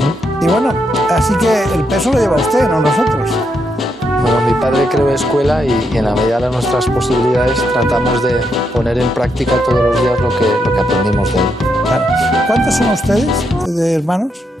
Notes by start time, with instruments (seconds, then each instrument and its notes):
0.00 accordion F#3 A3 E4
0.23 upright bass E2, accordion G4, cornet G4, kick
0.45 accordion G3 B3 E4 A4, snare
0.51 cornet A4
0.64 accordion B4
0.69 upright bass B1, accordion A4, cornet A4, kick
0.88 cornet B4
0.93 accordion G3 B3 E4 A4, cornet A4, snare
1.17 upright bass E2, kick
1.28 accordion B4, cornet B4
1.40 accordion G3 B3 F#4 A4, snare
1.44 cornet A4
1.54 accordion G4, cornet G4
1.65 upright bass B1, kick, snare
1.89 accordion G3 B3 E4, snare
2.01 snare
2.12 upright bass A1, accordion E4, kick
2.18 cornet E4
2.29 accordion B4
2.35 accordion A3 C4 E4 A4, snare
2.40 cornet A4
2.58 upright bass E2, accordion B4, kick
2.75 accordion B4
2.84 accordion A3 C4 E4 A4, cornet A4, snare
2.95 snare
3.07 upright bass A1, kick
3.18 accordion G4, cornet G4
3.30 accordion A3 C4 E4 F#4, cornet F#4, snare
3.42 cornet E4, accordion E4
3.54 upright bass A1, kick
3.78 accordion A3 C4 D4, snare
3.90 snare
3.99 upright bass G1, accordion F#4, kick
4.05 cornet F#4
4.23 accordion G3 B3 D4 A4, cornet A4, snare
4.38 snare
4.49 upright bass F#1, kick
4.58 accordion G4, cornet G4
4.71 accordion G3 B3 D4 F#4, cornet F#4, snare
4.95 upright bass E1, cornet E4, accordion E4, kick
5.20 accordion G3 B3 E4, snare
5.44 upright bass F#1, kick, snare
5.68 upright bass E1, accordion G3 B3 E4, snare
5.79 snare
5.92 upright bass E1, kick
6.15 accordion G3 B3 E4, snare
6.27 snare
6.39 upright bass B1, kick, snare
6.51 snare
6.62 accordion G3 B3 F#4 G4, cornet F#4, snare
6.86 upright bass E1, accordion G4, cornet G4, kick
7.10 accordion G3 B3 E4 A4, cornet A4, snare
7.35 upright bass B1, cornet B4, accordion B4, kick
7.46 snare
7.58 accordion G3 B3 E4, snare
7.70 snare
7.82 upright bass E1, kick
7.94 snare
8.05 accordion G3 B3 E4, snare
8.29 upright bass B1, kick
8.40 snare
8.52 accordion G3 B3 E4, snare
8.64 snare
8.76 upright bass E1, kick
8.99 accordion G3 B3 E4, snare
9.24 upright bass B1, kick
9.35 snare
9.47 accordion G3 B3 E4 C5, cornet C5, snare
9.66 accordion E5
9.71 upright bass B1, accordion D5, kick
9.75 cornet D5
9.94 accordion F#3 B3 D4 C5, cornet C5, snare
10.17 upright bass F#2, accordion B4, cornet B4, kick
10.29 snare
10.41 accordion F#3 B3 D4, snare
10.65 upright bass B1, kick
10.77 snare
10.88 accordion F#3 B3 D4, snare
11.13 upright bass B1, kick
11.25 snare
11.36 accordion F#3 B3 E4, snare
11.59 upright bass A1, accordion C5, cornet C5, kick
11.72 snare
11.84 accordion A3 C4 E4 E5, cornet E5, snare
12.08 upright bass E2, accordion F#5, cornet F#5, kick, snare
12.20 snare
12.32 accordion A3 C4 E4 G5, cornet G5, snare
12.56 upright bass E1, kick
12.80 accordion G3 B3 E4, snare
12.92 snare
13.03 upright bass F#1, kick, snare
13.15 snare
13.26 upright bass E1, accordion G3 B3 E4, snare
13.39 snare
13.50 upright bass E1, cornet F#4, kick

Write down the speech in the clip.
Y bueno, así que el peso lo lleva usted, no nosotros. Bueno, mi padre creó escuela y, y en la medida de nuestras posibilidades tratamos de poner en práctica todos los días lo que, lo que aprendimos de él. Claro. ¿Cuántos son ustedes de hermanos?